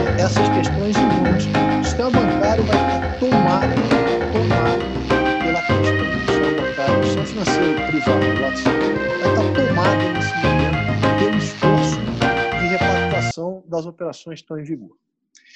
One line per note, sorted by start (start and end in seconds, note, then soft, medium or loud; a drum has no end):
0.06 0.67 G#1 loud
0.06 bombo low medium
0.06 bombo rim medium
0.06 cowbell loud
0.06 high conga soft
0.06 long guiro medium
0.22 high conga medium
0.36 0.57 C4 medium
0.36 0.57 D#4 medium
0.36 0.57 G#4 medium
0.36 bombo rim medium
0.36 high conga medium
0.36 short guiro medium
0.51 bombo rim medium
0.51 short guiro medium
0.66 0.78 D#2 loud
0.66 bombo low medium
0.66 bombo rim medium
0.66 cowbell medium
0.66 high conga soft
0.66 long guiro medium
0.95 1.19 C2 loud
0.95 1.16 C4 medium
0.95 1.16 D#4 medium
0.95 1.16 G#4 medium
0.95 bombo rim medium
0.95 high conga medium
0.95 low timbale medium
0.95 short guiro medium
1.10 bombo rim medium
1.10 high conga medium
1.10 short guiro medium
1.25 1.86 G#1 loud
1.25 bombo low medium
1.25 bombo rim medium
1.25 cowbell loud
1.25 high conga soft
1.25 long guiro medium
1.54 1.75 C4 medium
1.54 1.75 D#4 medium
1.54 1.75 G#4 medium
1.54 bombo rim medium
1.54 high conga medium
1.54 short guiro medium
1.69 bombo rim medium
1.69 short guiro medium
1.84 1.96 D#2 loud
1.84 bombo low medium
1.84 bombo rim medium
1.84 cowbell medium
1.84 high conga soft
1.84 long guiro medium
2.14 2.38 C2 loud
2.14 2.35 C4 medium
2.14 2.35 D#4 medium
2.14 2.35 F4 medium
2.14 bombo rim medium
2.14 high conga medium
2.14 low conga medium
2.14 short guiro medium
2.28 bombo rim medium
2.28 high conga medium
2.28 short guiro medium
2.43 3.04 F1 loud
2.43 bombo low medium
2.43 bombo rim medium
2.43 cowbell loud
2.43 high conga soft
2.43 long guiro medium
2.58 high conga medium
2.73 2.94 C4 medium
2.73 2.94 F4 medium
2.73 2.94 G#4 medium
2.73 bombo rim medium
2.73 high conga medium
2.73 short guiro medium
2.88 bombo rim medium
2.88 short guiro medium
3.02 3.15 C2 loud
3.02 bombo low medium
3.02 bombo rim medium
3.02 cowbell medium
3.02 high conga soft
3.02 long guiro medium
3.32 3.56 G#1 loud
3.32 3.53 C4 medium
3.32 3.53 F4 medium
3.32 3.53 G#4 medium
3.32 bombo rim medium
3.32 high conga medium
3.32 short guiro medium
3.46 bombo rim medium
3.46 short guiro medium
3.61 4.22 A#1 loud
3.61 bombo low medium
3.61 bombo rim medium
3.61 cowbell loud
3.61 high conga soft
3.61 high timbale medium
3.61 long guiro medium
3.76 high conga medium
3.76 high timbale loud
3.91 4.12 D4 medium
3.91 4.12 F4 medium
3.91 4.12 A#4 medium
3.91 bombo rim medium
3.91 high conga medium
3.91 high timbale medium
3.91 short guiro medium
4.06 bombo rim medium
4.06 low timbale loud
4.06 short guiro medium
4.21 4.33 F2 loud
4.21 bombo low medium
4.21 bombo rim medium
4.21 cowbell medium
4.21 high conga soft
4.21 low timbale medium
4.21 long guiro medium
4.35 4.49 G#1 medium
4.35 low timbale loud
4.50 4.64 A#1 medium
4.50 4.71 D4 medium
4.50 4.71 F4 medium
4.50 4.72 A#4 medium
4.50 bombo low medium
4.50 bombo rim medium
4.50 high conga medium
4.50 low conga medium
4.50 low timbale medium
4.50 short guiro medium
4.65 4.79 C2 medium
4.65 bombo rim medium
4.65 high conga medium
4.65 low timbale medium
4.65 short guiro medium
4.80 5.28 C2 loud
4.80 high conga soft
4.80 high timbale medium
4.80 long guiro medium
4.95 high conga medium
5.09 5.30 D#4 medium
5.09 5.31 G4 medium
5.09 5.31 C5 medium
5.09 5.41 G5 loud
5.09 high conga medium
5.09 high timbale medium
5.09 short guiro medium
5.25 high timbale medium
5.25 short guiro medium
5.40 5.52 C2 medium
5.40 5.68 F5 medium
5.40 high conga soft
5.40 high timbale medium
5.40 long guiro medium
5.69 6.01 G2 medium
5.69 5.90 D#4 medium
5.69 5.90 G4 medium
5.69 5.90 C5 medium
5.69 high conga medium
5.69 high timbale medium
5.69 short guiro medium
5.84 6.26 D#5 loud
5.84 high timbale medium
5.84 short guiro medium
5.99 6.47 C2 loud
5.99 high conga soft
5.99 high timbale medium
5.99 long guiro medium
6.14 high conga medium
6.28 6.49 D#4 medium
6.28 6.49 G4 medium
6.28 6.49 A#4 medium
6.28 6.57 D#5 medium
6.28 high conga medium
6.28 high timbale medium
6.28 short guiro medium
6.43 high timbale medium
6.43 short guiro medium
6.58 6.70 C2 medium
6.58 7.00 C5 medium
6.58 high conga soft
6.58 high timbale medium
6.58 long guiro medium
6.87 7.19 G2 medium
6.87 7.08 D#4 medium
6.87 7.09 G4 medium
6.87 7.09 C5 medium
6.87 high conga medium
6.87 high timbale medium
6.87 low timbale medium
6.87 short guiro medium
7.02 high conga medium
7.02 high timbale medium
7.02 short guiro medium
7.17 7.65 C2 loud
7.17 high conga soft
7.17 high timbale medium
7.17 long guiro medium
7.47 7.68 D#4 medium
7.47 7.68 G4 medium
7.47 7.68 A#4 medium
7.47 7.75 G5 medium
7.47 high conga medium
7.47 high timbale medium
7.47 short guiro medium
7.62 high timbale medium
7.62 short guiro medium
7.77 7.89 C2 medium
7.77 8.04 F5 medium
7.77 high conga soft
7.77 high timbale medium
7.77 long guiro medium
8.06 8.38 G2 loud
8.06 8.27 D#4 medium
8.06 8.27 G4 medium
8.06 8.28 C5 medium
8.06 high conga medium
8.06 high timbale medium
8.06 short guiro medium
8.20 8.63 D#5 medium
8.20 high conga medium
8.20 high timbale medium
8.20 short guiro medium
8.36 8.84 C2 loud
8.36 high conga soft
8.36 high timbale medium
8.36 long guiro medium
8.65 8.87 D#4 medium
8.65 8.87 G4 medium
8.65 8.87 A#4 medium
8.65 8.93 D#5 medium
8.65 high conga medium
8.65 high timbale medium
8.65 short guiro medium
8.81 low timbale medium
8.81 short guiro medium
8.94 9.07 C2 medium
8.94 9.36 C5 medium
8.94 high conga soft
8.94 long guiro medium
9.10 low timbale medium
9.25 9.56 G2 loud
9.25 9.46 D#4 medium
9.25 9.46 G4 medium
9.25 9.46 C5 medium
9.25 high conga medium
9.25 low timbale medium
9.25 short guiro medium
9.40 low timbale medium
9.40 short guiro medium
9.54 10.02 G#1 loud
9.54 9.70 C5 medium
9.54 high conga soft
9.54 high timbale medium
9.54 long guiro medium
9.68 9.82 D5 medium
9.68 high conga medium
9.83 10.05 D#4 medium
9.83 10.05 G#4 medium
9.83 10.06 C5 medium
9.83 10.11 D#5 medium
9.83 high conga medium
9.83 high timbale medium
9.83 short guiro medium
10.00 high timbale medium
10.00 short guiro medium
10.13 10.26 G#1 medium
10.13 10.44 G5 medium
10.13 high conga soft
10.13 high timbale medium
10.13 long guiro medium
10.43 10.76 D#2 loud
10.43 10.64 D#4 medium
10.43 10.64 G#4 medium
10.43 10.65 C5 medium
10.43 10.74 G#5 medium
10.43 high conga medium
10.43 high timbale medium
10.43 short guiro medium
10.59 high conga medium
10.59 high timbale medium
10.59 short guiro medium
10.73 11.22 G#1 loud
10.73 10.89 F5 medium
10.73 high conga soft
10.73 high timbale medium
10.73 long guiro medium
10.87 10.94 D#5 medium
10.87 high conga medium
11.02 11.23 D#4 medium
11.02 11.24 G#4 medium
11.02 11.24 C5 medium
11.02 11.44 D#5 medium
11.02 high conga medium
11.02 high timbale medium
11.02 short guiro medium
11.18 high timbale medium
11.18 short guiro medium
11.33 11.45 G#1 medium
11.33 high conga soft
11.33 high timbale medium
11.33 long guiro medium
11.62 11.94 D#2 medium
11.62 11.83 D#4 medium
11.62 11.83 G#4 medium
11.62 11.83 C5 medium
11.62 high conga medium
11.62 high timbale medium
11.62 short guiro medium
11.77 high conga medium
11.77 high timbale medium
11.77 short guiro medium
11.92 12.40 A#1 loud
11.92 high conga soft
11.92 high timbale medium
11.92 long guiro medium
12.07 high conga medium
12.20 12.42 D4 medium
12.20 12.42 F4 medium
12.20 12.42 A#4 medium
12.20 12.50 G5 loud
12.20 high conga medium
12.20 high timbale medium
12.20 short guiro medium
12.37 high timbale medium
12.37 short guiro medium
12.51 12.64 A#1 medium
12.51 12.80 F5 medium
12.51 high conga soft
12.51 high timbale medium
12.51 long guiro medium
12.80 13.12 F2 loud
12.80 13.01 D4 medium
12.80 13.02 F4 medium
12.80 13.02 A#4 medium
12.80 13.09 G5 loud
12.80 high conga medium
12.80 high timbale medium
12.80 short guiro medium
12.96 high timbale medium
12.96 short guiro medium
13.11 13.31 A#1 loud
13.11 13.31 F5 medium
13.11 high conga soft
13.11 high timbale medium
13.11 long guiro medium